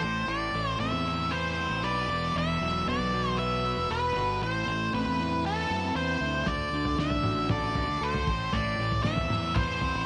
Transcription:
0.00 0.26 A1 medium
0.00 0.26 A2 medium
0.00 0.30 C5 loud
0.28 0.51 A1 medium
0.28 1.57 A2 medium
0.28 0.80 D5 medium
0.54 0.77 A1 medium
0.54 1.84 A3 medium
0.80 0.92 A1 medium
0.80 1.57 C4 medium
0.80 1.33 E5 loud
0.92 1.66 E2 medium
1.07 2.65 E4 medium
1.31 1.84 B4 medium
1.31 1.85 C5 loud
1.58 2.09 C4 medium
1.70 1.83 A1 medium
1.83 2.07 B1 medium
1.83 3.38 B4 medium
1.83 2.36 D5 loud
2.08 2.32 E1 medium
2.08 2.35 E2 medium
2.35 2.58 E1 medium
2.35 3.64 E2 medium
2.35 2.88 E5 loud
2.61 2.84 E1 medium
2.61 3.90 F#3 medium
2.87 2.98 E1 medium
2.87 3.64 B3 medium
2.87 3.38 D5 loud
3.00 3.73 B1 medium
3.14 4.15 F#4 medium
3.39 3.89 B4 medium
3.39 3.91 E5 loud
3.65 4.42 B3 medium
3.77 3.89 E1 medium
3.90 4.13 E1 medium
3.90 4.41 B4 medium
3.90 4.43 B4 medium
4.16 4.39 G1 medium
4.16 4.42 F#4 medium
4.42 4.65 A1 loud
4.42 5.71 A2 medium
4.42 4.94 C5 medium
4.67 4.91 A1 medium
4.67 5.99 A3 medium
4.94 5.05 A1 medium
4.94 5.68 C4 medium
4.94 5.46 B4 medium
5.07 5.66 E2 medium
5.20 6.20 E4 medium
5.44 5.93 A4 medium
5.44 5.94 B4 medium
5.69 5.93 F#2 medium
5.69 6.47 C4 medium
5.95 6.19 E2 medium
5.95 6.47 B4 medium
5.95 6.49 C5 medium
6.21 6.44 D2 medium
6.21 6.47 E4 medium
6.46 6.71 D2 medium
6.46 6.73 D3 medium
6.46 7.00 D5 medium
6.46 kick loud
6.46 floor tom medium
6.72 6.96 D2 medium
6.72 8.02 D3 medium
6.85 floor tom medium
6.98 7.10 D2 medium
6.98 7.75 D4 medium
6.98 7.50 E5 medium
6.98 snare medium
7.10 7.85 A1 medium
7.10 floor tom medium
7.24 8.28 F#4 medium
7.24 mid tom medium
7.49 8.00 A4 medium
7.49 8.04 D5 loud
7.49 kick loud
7.49 floor tom medium
7.49 mid tom medium
7.75 8.28 D4 medium
7.75 floor tom medium
7.88 8.00 D2 medium
8.01 8.25 D2 medium
8.01 8.27 A4 medium
8.01 8.56 C5 medium
8.14 floor tom medium
8.27 8.51 A1 medium
8.27 8.52 A2 medium
8.27 kick loud
8.53 8.76 A1 medium
8.53 9.82 A2 medium
8.53 9.03 D5 medium
8.53 floor tom medium
8.78 9.02 A1 medium
8.78 10.06 A3 medium
8.92 floor tom medium
9.03 9.16 A1 medium
9.03 9.80 C4 medium
9.03 9.57 E5 medium
9.03 snare medium
9.16 9.90 E2 loud
9.16 floor tom medium
9.30 10.06 E4 medium
9.30 mid tom medium
9.55 10.06 B4 medium
9.55 10.06 C5 loud
9.55 kick loud
9.55 floor tom medium
9.55 mid tom medium
9.81 10.06 C4 medium
9.81 floor tom medium
9.94 10.05 A1 medium

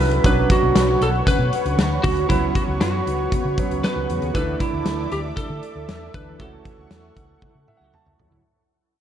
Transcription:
0.00 0.18 C2 medium
0.00 0.22 F#3 medium
0.00 0.22 C#4 medium
0.00 0.23 E4 medium
0.00 0.26 A4 medium
0.00 0.25 B4 medium
0.11 closed hi-hat medium
0.24 0.44 B1 medium
0.24 2.25 F#3 medium
0.24 2.26 C#4 medium
0.24 2.26 D4 medium
0.24 4.31 B4 medium
0.24 0.52 B4 loud
0.24 2.26 B4 medium
0.24 2.27 C#5 medium
0.24 4.30 F#5 medium
0.24 4.31 C#6 medium
0.24 kick loud
0.24 closed hi-hat medium
0.50 1.04 F#4 medium
0.50 kick medium
0.50 closed hi-hat medium
0.63 0.72 B1 medium
0.76 0.95 B1 medium
0.76 snare loud
0.76 closed hi-hat loud
1.01 1.20 B1 medium
1.01 1.09 A4 medium
1.01 closed hi-hat medium
1.27 1.38 D3 medium
1.27 1.38 C#4 medium
1.27 1.38 F#4 medium
1.27 1.75 B4 medium
1.27 muted fingered electric bass stroke soft
1.27 kick medium
1.27 closed hi-hat medium
1.39 1.49 B2 medium
1.53 closed hi-hat medium
1.65 1.75 C#2 medium
1.65 1.77 D3 medium
1.65 1.77 C#4 medium
1.65 1.77 F#4 medium
1.65 closed hi-hat soft
1.77 1.97 D2 medium
1.77 snare medium
1.77 closed hi-hat medium
2.03 2.23 D2 medium
2.03 2.26 D3 medium
2.03 2.26 C#4 medium
2.03 2.29 F#4 medium
2.03 2.26 F#4 loud
2.03 kick medium
2.03 open hi-hat medium
2.17 closed hi-hat soft
2.29 2.49 C#2 medium
2.29 3.55 F#3 medium
2.29 3.55 B3 medium
2.29 3.56 C#4 medium
2.29 2.55 E4 medium
2.29 3.56 B4 medium
2.29 4.33 C#5 medium
2.29 kick medium
2.29 closed hi-hat medium
2.55 2.63 F#4 medium
2.55 kick medium
2.55 closed hi-hat medium
2.68 2.78 C#2 medium
2.81 3.00 F#2 medium
2.81 3.87 F#4 medium
2.81 snare loud
2.81 closed hi-hat loud
3.07 3.26 C#2 medium
3.07 closed hi-hat medium
3.32 3.43 C#3 medium
3.32 3.43 B3 medium
3.32 3.43 F#4 medium
3.32 muted fingered electric bass stroke soft
3.32 kick medium
3.32 closed hi-hat medium
3.45 3.55 C#3 medium
3.58 4.35 F#3 soft
3.58 4.35 B3 medium
3.58 4.35 C#4 medium
3.58 4.35 B4 medium
3.58 kick medium
3.58 closed hi-hat medium
3.71 3.80 C#2 medium
3.71 3.82 C#3 medium
3.71 3.82 B3 medium
3.71 3.82 F#4 medium
3.71 closed hi-hat soft
3.84 4.34 B4 medium
3.84 snare medium
3.84 closed hi-hat medium
3.96 4.06 C#2 medium
4.09 4.19 E2 medium
4.09 4.31 C#3 medium
4.09 4.31 B3 medium
4.09 4.31 F#4 loud
4.09 closed hi-hat medium
4.22 4.32 D#2 medium
4.22 closed hi-hat soft
4.34 4.54 D2 medium
4.34 6.36 E3 medium
4.34 6.36 A3 medium
4.34 6.36 D4 medium
4.34 8.41 A4 medium
4.34 6.37 A4 medium
4.34 4.62 B4 loud
4.34 6.38 D5 medium
4.34 8.41 E5 medium
4.34 6.38 D6 medium
4.34 kick medium
4.34 closed hi-hat medium
4.60 5.12 E4 medium
4.60 kick medium
4.60 closed hi-hat medium
4.73 4.83 D2 medium
4.86 5.05 D2 medium
4.86 snare loud
4.86 closed hi-hat medium
5.12 5.31 D2 medium
5.12 5.19 G4 medium
5.12 closed hi-hat medium
5.37 5.48 E3 medium
5.37 5.48 D4 medium
5.37 6.14 A4 medium
5.37 5.48 A4 medium
5.37 muted fingered electric bass stroke soft
5.37 kick medium
5.37 closed hi-hat medium
5.49 5.59 D3 medium
5.63 closed hi-hat medium
5.75 5.85 D2 medium
5.75 5.87 E3 medium
5.75 5.87 D4 medium
5.75 5.87 A4 medium
5.88 6.08 E2 medium
5.88 snare medium
5.88 closed hi-hat medium
6.14 6.34 D2 medium
6.14 6.36 E3 loud
6.14 6.36 D4 medium
6.14 6.36 A4 loud
6.14 6.41 B4 medium
6.14 kick medium
6.14 closed hi-hat medium
6.39 6.59 C#2 medium
6.39 8.41 E3 medium
6.39 8.41 A3 medium
6.39 8.41 C#4 medium
6.39 8.42 F#4 medium
6.39 7.90 A4 medium
6.39 8.43 F#5 medium
6.39 8.43 C#6 medium
6.39 kick medium
6.39 closed hi-hat medium
6.65 kick medium
6.65 closed hi-hat medium
6.78 6.88 C#2 medium
6.91 7.10 E2 medium
6.91 snare loud
6.91 closed hi-hat loud
7.16 7.36 C#2 medium
7.16 kick medium
7.16 closed hi-hat medium
7.42 7.53 F#3 medium
7.42 7.53 E4 medium
7.42 7.53 A4 medium
7.42 muted fingered electric bass stroke soft
7.42 kick medium
7.42 high tom soft
7.55 7.65 C#3 medium
7.68 7.76 E5 medium
7.68 mid tom medium
7.77 7.90 C#2 medium
7.77 7.92 F#3 medium
7.77 7.92 E4 medium
7.77 7.92 A4 medium
7.77 7.93 F#5 medium
7.94 8.42 A5 medium
7.94 mid tom medium
8.06 8.16 C#2 medium
8.06 mid tom medium
8.19 8.29 D#2 medium
8.19 8.41 F#3 medium
8.19 8.41 E4 medium
8.19 8.41 A4 medium
8.19 floor tom medium
8.32 8.41 D2 medium
8.32 floor tom medium

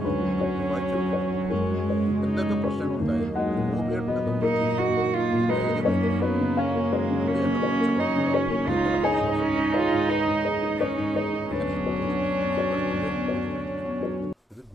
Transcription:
0.04 1.46 D2 medium
0.04 1.50 F#3 soft
0.04 1.53 F#3 soft
0.04 1.47 C#4 medium
0.04 3.00 F#4 medium
0.04 1.47 B4 medium
0.04 2.97 C#5 soft
0.22 0.51 F#3 soft
0.41 0.57 F#4 soft
0.41 0.57 C#5 soft
0.59 1.17 D3 soft
0.95 1.24 F#3 soft
1.13 1.30 F#4 soft
1.13 1.30 C#5 soft
1.31 1.50 D3 soft
1.50 2.96 F#2 soft
1.50 2.80 G#3 medium
1.50 3.01 G#3 medium
1.50 2.16 C#4 soft
1.50 2.21 A#4 soft
1.71 2.00 G#3 soft
1.89 2.05 F#4 soft
1.89 2.06 C#5 soft
2.08 2.67 C#3 soft
2.25 2.65 D#4 medium
2.46 2.75 G#3 soft
2.64 2.99 C#4 soft
2.64 2.81 F#4 soft
2.64 2.81 C#5 soft
2.84 3.01 C#3 soft
3.00 4.39 D#2 medium
3.00 8.64 F#3 medium
3.00 3.34 A#3 medium
3.00 8.65 D#4 medium
3.00 5.82 D#5 medium
3.19 3.48 A#3 soft
3.35 3.74 G#3 medium
3.35 3.53 F#4 soft
3.35 3.53 D#5 soft
3.35 4.39 F#5 medium
3.55 4.12 A#2 soft
3.73 4.10 A#3 medium
3.90 4.18 A#3 soft
4.07 4.44 B3 medium
4.07 4.23 F#4 soft
4.07 4.24 D#5 soft
4.25 4.54 A#2 soft
4.42 5.14 A#3 medium
4.42 4.72 A#3 soft
4.42 4.80 D#4 medium
4.42 5.45 A#4 medium
4.63 4.90 A#2 soft
4.78 5.15 F#4 medium
4.78 4.95 F#4 soft
4.78 4.95 D#5 medium
4.97 5.53 A#3 soft
5.14 5.51 A#3 medium
5.14 5.51 F4 medium
5.32 5.60 A#2 soft
5.49 5.85 G#3 medium
5.49 5.84 D#4 medium
5.49 5.66 F#4 soft
5.49 5.82 B4 medium
5.49 5.66 D#5 medium
5.68 5.85 A#3 soft
5.84 7.23 F#2 medium
5.84 6.24 A#3 medium
5.84 6.23 C#4 medium
5.84 6.20 C#5 medium
5.84 11.51 C#5 medium
6.03 6.31 A#3 soft
6.21 7.30 A#3 medium
6.21 6.60 B3 medium
6.21 6.37 F#4 soft
6.21 6.37 C#5 medium
6.39 6.95 C#3 medium
6.57 6.94 C#4 medium
6.57 8.64 F5 medium
6.75 7.03 A#3 soft
6.92 7.30 G#3 medium
6.92 7.08 F#4 soft
6.92 7.08 C#5 medium
7.10 7.38 C#3 medium
7.28 7.56 A#3 medium
7.28 7.63 A#3 medium
7.28 8.01 C#4 medium
7.45 7.73 C#3 soft
7.62 8.00 A#3 medium
7.62 7.78 F#4 medium
7.62 7.78 C#5 medium
7.80 8.36 A#3 medium
7.98 8.68 C#4 medium
7.98 8.35 D#4 medium
8.16 8.44 C#3 medium
8.33 8.70 C#4 medium
8.33 8.49 F#4 medium
8.33 8.49 C#5 medium
8.49 8.67 A#3 medium
8.67 10.04 C#2 medium
8.67 10.75 D#4 medium
8.67 11.51 D#4 medium
8.67 9.05 F4 medium
8.67 11.51 G#4 medium
8.85 9.13 D#4 soft
9.03 9.38 D#4 medium
9.03 9.19 G#4 soft
9.03 9.19 C#5 soft
9.03 10.05 G#5 medium
9.20 9.76 G#2 medium
9.39 9.76 C#4 medium
9.56 9.84 D#4 soft
9.74 10.11 F4 medium
9.74 9.89 G#4 soft
9.74 9.89 C#5 soft
9.92 10.20 G#2 soft
10.08 10.37 D#4 soft
10.08 10.82 D#4 medium
10.08 10.75 B4 medium
10.27 10.55 G#2 soft
10.45 10.60 G#4 soft
10.45 10.60 C#5 soft
10.62 11.19 D#4 soft
10.80 11.18 C#4 medium
10.80 11.50 D#4 medium
10.80 11.14 C#5 medium
10.97 11.26 G#2 soft
11.15 11.53 D#4 soft
11.15 11.31 G#4 soft
11.15 11.31 C#5 soft
11.32 11.50 D#4 soft
11.50 12.90 D2 medium
11.50 14.33 F#3 medium
11.50 14.33 B3 soft
11.50 14.15 C#4 medium
11.50 14.03 D4 medium
11.50 13.63 B4 medium
11.50 14.33 C#5 medium
11.68 11.97 B3 soft
11.86 12.03 F#4 soft
11.86 12.03 C#5 soft
12.04 12.62 D3 soft
12.40 12.69 B3 soft
12.57 12.74 F#4 soft
12.57 12.74 C#5 soft
12.75 13.04 D3 soft
12.92 14.33 D2 soft
13.10 13.40 B3 soft
13.28 13.45 F#4 soft
13.28 13.45 C#5 soft
13.47 14.06 D3 soft
13.84 14.13 B3 soft
14.02 14.19 F#4 soft
14.02 14.19 C#5 soft
14.21 14.33 D3 soft

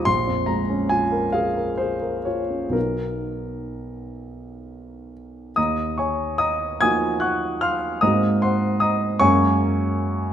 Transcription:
0.05 2.71 A#1 medium
0.05 0.47 C6 loud
0.27 0.61 F2 soft
0.46 0.82 G#3 soft
0.46 0.90 A#5 medium
0.70 1.04 C#4 soft
0.89 1.26 F4 soft
0.89 1.34 G#5 medium
1.12 1.47 A#4 soft
1.32 1.70 G#4 medium
1.32 1.78 F5 medium
1.57 1.93 A#4 soft
1.78 2.17 G#4 soft
1.78 2.25 C5 medium
2.02 2.40 A#4 soft
2.25 2.65 F4 soft
2.25 2.74 C#5 medium
2.50 2.74 C#4 soft
2.69 5.51 B1 soft
2.69 5.51 F#3 soft
2.69 5.52 B3 soft
2.69 5.52 D#4 soft
2.69 5.52 F#4 soft
2.69 5.12 A#4 medium
5.56 6.78 D#2 medium
5.56 5.95 D#5 medium
5.56 5.96 A#5 medium
5.56 5.98 D#6 medium
5.98 6.37 C#5 medium
5.98 6.37 G#5 medium
5.98 6.39 C#6 medium
6.38 6.78 D#5 medium
6.38 6.78 A#5 medium
6.38 6.80 D#6 medium
6.81 7.99 F3 soft
6.81 7.99 A#3 soft
6.81 7.99 D#4 soft
6.81 7.99 F#4 medium
6.81 7.19 G#5 medium
6.81 7.19 D#6 medium
6.81 7.22 G#6 loud
7.20 7.59 F#5 medium
7.20 7.59 C#6 medium
7.20 7.61 F#6 medium
7.61 7.99 F5 medium
7.61 8.00 C6 medium
7.61 8.02 F6 medium
8.01 9.17 G#2 medium
8.01 9.17 G#3 soft
8.01 9.17 A#3 soft
8.01 9.17 C4 soft
8.01 9.18 F#4 soft
8.01 8.39 D#5 medium
8.01 8.39 A#5 medium
8.01 8.42 D#6 medium
8.42 8.79 C5 soft
8.42 8.79 F#5 medium
8.42 8.81 C6 medium
8.80 9.18 D#5 medium
8.80 9.18 A#5 medium
8.80 9.20 D#6 medium
9.19 10.32 F#2 medium
9.19 10.32 G#3 medium
9.19 10.32 A#3 soft
9.19 10.32 C#4 soft
9.19 10.32 F#4 soft
9.19 10.32 C#5 medium
9.19 10.32 G#5 medium
9.19 10.32 C#6 loud

